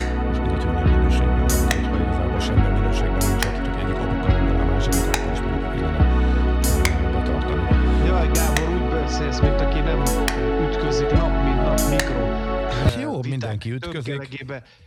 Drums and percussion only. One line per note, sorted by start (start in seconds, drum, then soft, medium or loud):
1.50 open hi-hat medium
1.71 finger snap medium
3.21 open hi-hat medium
3.43 finger snap medium
4.93 open hi-hat medium
5.14 finger snap medium
6.64 open hi-hat medium
6.85 finger snap medium
8.35 open hi-hat medium
8.57 finger snap medium
10.07 open hi-hat medium
10.28 finger snap medium
11.78 open hi-hat medium
11.99 finger snap medium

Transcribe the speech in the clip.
És mindegy, hogy milyen minőségben van ott, hogyha igazából semmilyen minőségben nincs ott, csak egyik apuka mondaná a másiknak, akkor is mondjuk illene e, betartani. Jaj, Gábor, úgy beszélsz, mint aki nem ö, ütközik nap, mint nap mikro ö, Jó, viták mindenki ütközik.